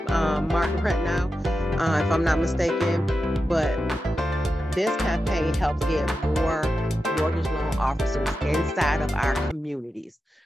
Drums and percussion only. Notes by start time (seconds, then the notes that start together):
0.09 kick
0.50 kick
0.63 clap
0.90 kick
1.18 kick
1.45 kick
1.72 high tom
2.00 mid tom
2.14 floor tom
2.27 kick
2.81 clap
3.09 kick
3.36 kick
3.63 kick
3.91 clap
4.45 kick, closed hi-hat
4.73 closed hi-hat
4.87 closed hi-hat
5.00 clap, closed hi-hat
5.27 kick, closed hi-hat
5.54 kick, closed hi-hat
5.82 kick, closed hi-hat
6.09 clap, closed hi-hat
6.36 kick, closed hi-hat
6.63 kick, closed hi-hat
6.91 closed hi-hat
7.05 closed hi-hat
7.18 clap, closed hi-hat
7.45 kick, closed hi-hat
7.72 kick, closed hi-hat
8.00 kick, closed hi-hat
8.27 clap, closed hi-hat
8.54 closed hi-hat
8.81 kick, closed hi-hat
9.09 closed hi-hat
9.23 kick, closed hi-hat
9.36 clap, closed hi-hat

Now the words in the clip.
um, mark right now, uh, if I'm not mistaken. But this campaign helps get more mortgage loan officers inside of our communities.